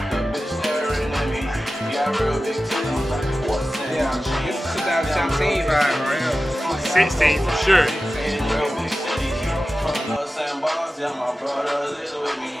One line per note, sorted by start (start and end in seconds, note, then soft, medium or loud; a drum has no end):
0.00 10.16 C3 medium
0.00 10.16 C4 medium
0.00 2.93 G4 medium
0.00 0.14 E5 loud
0.11 0.32 A2 loud
0.11 0.45 A3 medium
0.11 0.45 C4 medium
0.11 0.45 G4 medium
0.11 0.46 D5 medium
0.11 0.40 D5 medium
0.11 kick medium
0.11 closed hi-hat medium
0.11 tambourine soft
0.37 0.90 C5 loud
0.37 closed hi-hat medium
0.37 tambourine soft
0.51 0.61 E2 medium
0.51 closed hi-hat soft
0.63 0.89 A3 medium
0.63 0.89 C4 medium
0.63 0.89 G4 medium
0.63 0.89 B4 medium
0.63 snare loud
0.63 clap medium
0.63 closed hi-hat medium
0.63 tambourine medium
0.77 closed hi-hat soft
0.89 1.17 E1 medium
0.89 1.14 A4 medium
0.89 kick medium
0.89 open hi-hat medium
0.89 tambourine soft
1.02 1.44 A3 medium
1.02 1.44 C4 medium
1.02 1.44 G4 medium
1.02 1.45 B4 medium
1.02 closed hi-hat medium
1.15 1.35 A1 loud
1.15 1.40 A4 medium
1.15 kick loud
1.15 closed hi-hat medium
1.15 tambourine soft
1.28 closed hi-hat soft
1.41 kick medium
1.41 closed hi-hat medium
1.54 1.64 A1 loud
1.54 closed hi-hat medium
1.67 2.01 A3 medium
1.67 2.01 C4 medium
1.67 2.01 G4 medium
1.67 2.01 B4 medium
1.67 1.96 E5 loud
1.67 snare loud
1.67 clap loud
1.67 closed hi-hat medium
1.67 tambourine medium
1.80 1.90 A2 medium
1.92 2.22 C5 loud
1.92 closed hi-hat medium
1.92 tambourine medium
2.06 2.16 G2 loud
2.06 closed hi-hat medium
2.19 2.39 A2 loud
2.19 2.52 A3 medium
2.19 2.52 C4 medium
2.19 2.53 G4 medium
2.19 2.46 G4 medium
2.19 2.53 B4 medium
2.19 kick medium
2.19 closed hi-hat medium
2.45 2.74 A4 loud
2.45 closed hi-hat medium
2.45 tambourine soft
2.58 2.68 A1 medium
2.58 closed hi-hat medium
2.70 2.96 A3 medium
2.70 2.95 C4 medium
2.70 3.00 E4 medium
2.70 2.96 G4 medium
2.70 2.95 B4 medium
2.70 snare loud
2.70 clap medium
2.70 closed hi-hat medium
2.70 tambourine medium
2.84 2.93 C2 medium
2.84 closed hi-hat soft
2.96 3.06 C2 loud
2.96 3.58 G3 medium
2.96 3.58 C4 medium
2.96 3.59 E4 medium
2.96 7.19 E4 medium
2.96 3.51 G4 loud
2.96 3.59 B4 medium
2.96 kick medium
2.96 open hi-hat medium
2.96 tambourine soft
3.10 3.19 G1 loud
3.10 closed hi-hat medium
3.22 3.42 C2 loud
3.22 kick loud
3.22 closed hi-hat medium
3.22 tambourine soft
3.35 closed hi-hat soft
3.48 4.26 C5 medium
3.48 kick medium
3.48 closed hi-hat medium
3.48 tambourine soft
3.61 3.71 C2 medium
3.61 closed hi-hat medium
3.73 3.79 C3 soft
3.73 4.07 G3 medium
3.73 4.07 C4 medium
3.73 4.07 E4 medium
3.73 4.08 C5 medium
3.73 snare loud
3.73 clap loud
3.73 closed hi-hat medium
3.73 tambourine medium
3.87 3.97 C3 medium
3.99 kick medium
3.99 closed hi-hat medium
3.99 tambourine medium
4.13 4.22 B2 medium
4.13 closed hi-hat medium
4.25 4.46 C3 loud
4.25 4.59 G3 loud
4.25 4.59 C4 medium
4.25 4.59 E4 medium
4.25 4.59 B4 loud
4.25 kick loud
4.25 closed hi-hat medium
4.25 tambourine soft
4.51 4.67 D5 loud
4.51 closed hi-hat medium
4.51 tambourine medium
4.65 4.74 E2 medium
4.65 4.78 E5 loud
4.65 closed hi-hat medium
4.77 5.02 G3 medium
4.77 5.02 C4 medium
4.77 5.03 E4 medium
4.77 5.03 B4 medium
4.77 5.02 G5 loud
4.77 snare loud
4.77 clap medium
4.77 closed hi-hat medium
4.77 tambourine loud
4.91 closed hi-hat soft
5.03 5.23 G1 medium
5.03 5.19 E5 loud
5.03 kick medium
5.03 open hi-hat medium
5.03 tambourine soft
5.16 5.58 G3 medium
5.16 5.58 C4 medium
5.16 5.58 E4 medium
5.16 5.58 B4 medium
5.16 5.30 D5 loud
5.16 closed hi-hat medium
5.29 5.49 C2 loud
5.29 5.71 E5 loud
5.29 kick loud
5.29 closed hi-hat medium
5.29 tambourine soft
5.42 closed hi-hat soft
5.55 kick medium
5.55 closed hi-hat medium
5.68 5.78 C2 medium
5.68 6.09 D5 loud
5.68 closed hi-hat medium
5.81 5.86 C3 soft
5.81 6.14 G3 medium
5.81 6.15 C4 medium
5.81 6.15 E4 medium
5.81 6.15 B4 medium
5.81 snare loud
5.81 clap loud
5.81 closed hi-hat medium
5.81 tambourine medium
5.94 6.04 C3 loud
6.06 6.33 C5 loud
6.06 open hi-hat medium
6.06 tambourine medium
6.19 6.30 B2 loud
6.19 closed hi-hat medium
6.32 6.52 C3 loud
6.32 6.66 G3 medium
6.32 6.66 C4 medium
6.32 6.66 E4 medium
6.32 6.66 B4 medium
6.32 6.61 C5 medium
6.32 kick loud
6.32 closed hi-hat medium
6.32 tambourine soft
6.46 closed hi-hat soft
6.58 6.74 E5 medium
6.58 closed hi-hat medium
6.58 tambourine medium
6.72 6.81 D2 medium
6.72 6.87 D5 medium
6.72 closed hi-hat medium
6.84 7.09 G3 medium
6.84 7.10 C4 medium
6.84 7.10 E4 medium
6.84 7.10 B4 medium
6.84 7.13 C5 medium
6.84 snare loud
6.84 clap medium
6.84 closed hi-hat medium
6.84 tambourine loud
6.98 7.07 E2 loud
6.98 closed hi-hat soft
7.10 7.20 F1 medium
7.10 7.24 B4 medium
7.10 kick loud
7.10 open hi-hat medium
7.10 tambourine soft
7.23 7.33 E1 loud
7.23 7.36 G3 medium
7.23 7.36 C4 medium
7.23 7.36 E4 medium
7.23 7.36 B4 medium
7.23 7.36 C5 medium
7.23 closed hi-hat medium
7.36 7.56 A1 loud
7.36 9.41 G4 medium
7.36 7.43 G4 medium
7.36 kick loud
7.36 closed hi-hat medium
7.36 tambourine soft
7.49 8.24 A4 medium
7.49 closed hi-hat soft
7.62 kick medium
7.62 closed hi-hat medium
7.62 tambourine soft
7.75 7.85 A1 loud
7.75 closed hi-hat medium
7.88 8.21 A3 medium
7.88 8.21 C4 medium
7.88 8.22 G4 medium
7.88 8.22 B4 medium
7.88 snare loud
7.88 clap loud
7.88 closed hi-hat medium
7.88 tambourine medium
8.01 8.11 A2 loud
8.13 kick medium
8.13 closed hi-hat medium
8.13 tambourine medium
8.27 8.36 G2 loud
8.27 closed hi-hat medium
8.39 8.59 A2 loud
8.39 8.73 A3 medium
8.39 8.73 C4 medium
8.39 8.73 G4 medium
8.39 8.73 B4 loud
8.39 kick loud
8.39 closed hi-hat medium
8.65 closed hi-hat medium
8.65 tambourine medium
8.78 8.88 E2 medium
8.78 closed hi-hat soft
8.91 9.16 A3 medium
8.91 9.16 C4 medium
8.91 9.16 G4 medium
8.91 9.04 A4 medium
8.91 9.17 B4 medium
8.91 snare loud
8.91 clap medium
8.91 closed hi-hat medium
8.91 tambourine loud
9.05 9.33 C5 medium
9.05 closed hi-hat soft
9.17 9.45 E1 medium
9.17 kick medium
9.17 open hi-hat medium
9.17 tambourine soft
9.30 9.72 A3 medium
9.30 9.72 C4 medium
9.30 9.72 G4 medium
9.30 9.72 B4 medium
9.30 9.42 D5 medium
9.30 closed hi-hat medium
9.41 9.63 A1 loud
9.41 10.16 A4 medium
9.41 9.45 D#5 medium
9.41 9.56 E5 loud
9.41 kick loud
9.41 closed hi-hat medium
9.41 tambourine soft
9.56 9.63 C5 medium
9.56 closed hi-hat soft
9.69 9.94 D5 medium
9.69 kick medium
9.69 closed hi-hat medium
9.82 9.92 A1 loud
9.82 closed hi-hat medium
9.94 10.00 A2 soft
9.94 10.16 A3 medium
9.94 10.16 C4 medium
9.94 10.16 G4 medium
9.94 10.16 B4 medium
9.94 10.01 E5 loud
9.94 snare loud
9.94 clap loud
9.94 closed hi-hat medium
9.94 tambourine medium
10.08 10.16 A2 medium
10.08 10.16 G5 loud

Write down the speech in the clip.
The bitch staring at me. Got real big titties. What's in yeah, this is 2017 vibe right here. 16 for sure. From the sandbars, yeah, my brothers is with me.